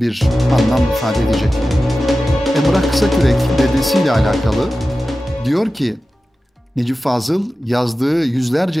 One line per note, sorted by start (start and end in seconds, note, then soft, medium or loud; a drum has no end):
0.21 0.76 B1 loud
0.21 1.50 D4 loud
0.21 1.50 A4 loud
0.21 1.50 B4 loud
0.21 1.50 C#5 loud
0.21 kick loud
0.21 closed hi-hat medium
0.31 snare soft
0.31 closed hi-hat soft
0.40 closed hi-hat medium
0.50 snare medium
0.50 snare soft
0.58 snare loud
0.58 closed hi-hat loud
0.58 closed hi-hat medium
0.68 closed hi-hat soft
0.77 0.86 F#1 loud
0.77 kick medium
0.77 closed hi-hat medium
0.95 closed hi-hat medium
0.95 open hi-hat medium
1.06 snare soft
1.14 1.35 B1 medium
1.14 closed hi-hat medium
1.33 1.60 A1 loud
1.33 snare loud
1.33 closed hi-hat medium
1.43 kick loud
1.52 1.69 D4 medium
1.52 1.69 A4 medium
1.52 1.69 B4 medium
1.52 1.69 C#5 loud
1.52 closed hi-hat medium
1.62 2.26 B1 medium
1.62 snare medium
1.62 closed hi-hat soft
1.71 3.00 D4 loud
1.71 3.00 A4 loud
1.71 3.00 B4 loud
1.71 3.00 C#5 loud
1.71 kick loud
1.71 closed hi-hat loud
1.71 closed hi-hat medium
1.81 snare medium
1.90 closed hi-hat medium
2.00 snare soft
2.08 snare loud
2.08 closed hi-hat loud
2.08 closed hi-hat medium
2.27 2.36 F#1 loud
2.27 kick loud
2.27 closed hi-hat medium
2.46 snare loud
2.46 closed hi-hat medium
2.56 snare loud
2.56 closed hi-hat medium
2.64 3.19 B1 loud
2.64 snare loud
2.64 closed hi-hat medium
2.75 snare loud
2.75 snare soft
2.75 closed hi-hat medium
2.83 snare loud
2.83 closed hi-hat medium
2.93 snare loud
2.93 closed hi-hat medium
3.02 3.19 D4 medium
3.02 3.19 A4 medium
3.02 3.19 B4 medium
3.02 3.19 C#5 loud
3.02 snare loud
3.02 closed hi-hat medium
3.12 snare loud
3.12 closed hi-hat medium
3.20 3.76 B1 loud
3.20 4.50 D4 loud
3.20 4.50 A4 loud
3.20 4.50 B4 loud
3.20 4.50 C#5 loud
3.20 kick loud
3.20 closed hi-hat medium
3.31 snare soft
3.31 closed hi-hat soft
3.40 closed hi-hat medium
3.49 snare medium
3.49 snare soft
3.58 snare loud
3.58 closed hi-hat medium
3.68 closed hi-hat soft
3.77 3.86 F#1 loud
3.77 closed hi-hat medium
3.87 snare medium
3.96 snare loud
3.96 closed hi-hat medium
4.05 snare medium
4.05 closed hi-hat soft
4.14 4.35 B1 medium
4.14 kick medium
4.14 closed hi-hat medium
4.25 snare soft
4.33 4.60 A1 loud
4.33 snare loud
4.33 closed hi-hat medium
4.43 kick loud
4.52 4.69 D4 medium
4.52 4.69 A4 medium
4.52 4.69 B4 medium
4.52 4.69 C#5 loud
4.52 snare loud
4.52 closed hi-hat medium
4.62 5.26 B1 medium
4.62 closed hi-hat soft
4.71 6.00 D4 loud
4.71 6.00 A4 loud
4.71 6.00 B4 loud
4.71 6.00 C#5 loud
4.71 closed hi-hat medium
4.81 kick loud
4.81 snare soft
4.81 closed hi-hat medium
4.90 closed hi-hat soft
4.90 closed hi-hat medium
5.00 snare soft
5.00 closed hi-hat medium
5.08 snare loud
5.08 closed hi-hat medium
5.27 5.36 F#1 loud
5.27 kick loud
5.27 closed hi-hat medium
5.46 closed hi-hat medium
5.65 6.19 B1 loud
5.65 snare loud
5.65 closed hi-hat medium
5.83 snare loud
5.83 closed hi-hat medium
5.93 snare loud
5.93 closed hi-hat medium
6.02 6.19 D4 medium
6.02 6.19 A4 medium
6.02 6.19 B4 medium
6.02 6.19 C#5 loud
6.02 snare loud
6.02 closed hi-hat medium
6.12 snare loud
6.12 closed hi-hat medium